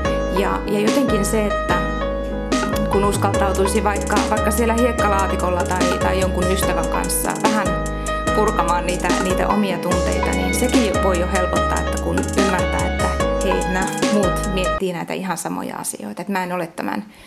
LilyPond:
<<
  \new Staff \with { instrumentName = "Violin section" } { \time 4/4 \key cis \dorian \tempo 4 = 146 r1 | r1 | r1 | r1 |
r1 | r1 | r8 fis''2~ fis''8 r4 | r2 gis''8 fis''4. |
r8 gis''2~ gis''8 r4 | }
  \new Staff \with { instrumentName = "Grand piano" } { \time 4/4 \key cis \dorian cis''8. b'4~ b'16 cis''8 dis''4 dis''8 | dis''8. cis''4~ cis''16 dis''8 cis''8 b'4 | cis''8. b'4~ b'16 cis''8 dis''4 dis''8 | dis''8. cis''4~ cis''16 dis''8 cis''4 dis''8 |
cis''8. b'4~ b'16 cis''8 dis''4 dis''8 | dis''8. cis''4~ cis''16 dis''8 cis''8 b'4 | cis''8. b'4~ b'16 cis''8 dis''4 dis''8 | dis''8. cis''4~ cis''16 dis''8 cis''4 dis''8 |
cis''8. b'4~ b'16 cis''8 dis''4 dis''8 | }
  \new Staff \with { instrumentName = "Grand piano" } { \time 4/4 \key cis \dorian <dis gis b gis' b'>4. <dis gis b gis' b'>4 <dis gis b gis' b'>4. | <dis gis b gis' b'>4. <dis gis b gis' b'>4 <dis gis b gis' b'>4 <dis gis b gis' b'>8 | <dis gis cis' gis' cis''>4. <dis gis cis' gis' cis''>4 <dis gis cis' gis' cis''>4. | <dis gis cis' gis' cis''>4. <dis gis cis' gis' cis''>4 <dis gis cis' gis' cis''>4 <dis gis cis' gis' cis''>8 |
<dis gis b gis' b'>4. <dis gis b gis' b'>4 <dis gis b gis' b'>4. | <dis gis b gis' b'>4. <dis gis b gis' b'>4 <dis gis b gis' b'>4 <dis gis b gis' b'>8 | <dis gis cis' gis' cis''>4. <dis gis cis' gis' cis''>4 <dis gis cis' gis' cis''>4. | <dis gis cis' gis' cis''>4. <dis gis cis' gis' cis''>4 <dis gis cis' gis' cis''>4 <dis gis cis' gis' cis''>8 |
<dis gis b gis' b'>4. <dis gis b gis' b'>4 <dis gis b gis' b'>4. | }
  \new Staff \with { instrumentName = "808-style bass" } { \clef bass \time 4/4 \key cis \dorian gis,,4 a,,16 gis,,16 r4 gis,,4. | gis,,2~ gis,,8 gis,,8 gis,,16 gis,,16 gis,8 | cis,2~ cis,8 cis,4. | cis,4~ cis,16 e,8~ e,32 cis,8~ cis,32 cis,8 cis,8 cis,8 |
gis,,4 a,,16 gis,,16 r4 gis,,4. | gis,,2~ gis,,8 gis,,8 r4 | cis,2~ cis,8 cis,4. | cis,4~ cis,16 e,8~ e,32 cis,8~ cis,32 cis,8 cis,8 cis,8 |
gis,,4 a,,16 gis,,16 r4 gis,,4. | }
  \new DrumStaff \with { instrumentName = "Drums" } \drummode { \time 4/4 r4 r4 sn4 r4 | r4 r4 sn16 ss8. r4 | hh8 hh8 hh8 hh32 hh32 hh32 hh32 <hh sn>16 hh16 hh8 hh8 hh8 | hh8 hh8 hh8 <hh ss>32 hh32 hh32 hh32 <hh sn>16 <hh ss>16 hh8 hh8 hho8 |
hh8 hh8 hh8 hh32 hh32 hh32 hh32 <hh sn>16 hh16 hh8 hh8 hh8 | hh8 hh8 hh8 <hh hho>32 hh32 hh32 hh32 <hh sn>32 hh32 <hh ss>32 hh32 hh8 r4 | <cymc hh>8 hh8 hh8 hh32 hh32 hh32 hh32 <hh sn>16 hh16 hh8 hh8 hh8 | hh8 hh8 hh8 <hh ss>32 hh32 hh32 hh32 <hh sn>16 <hh ss>16 hh8 hh8 hho8 |
hh8 hh8 hh8 hh32 hh32 hh32 hh32 sn16 hh16 hh8 hh8 hh8 | }
>>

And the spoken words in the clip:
Ja, ja jotenkin se, että kun uskaltautuisi vaikka, vaikka siellä hiekkalaatikolla tai, tai jonkun ystävän kanssa vähän purkamaan niitä, niitä omia tunteita, niin sekin voi jo helpottaa, että kun ymmärtää, että hei, että nämä muut miettii näitä ihan samoja asioita, että mä en ole tämän,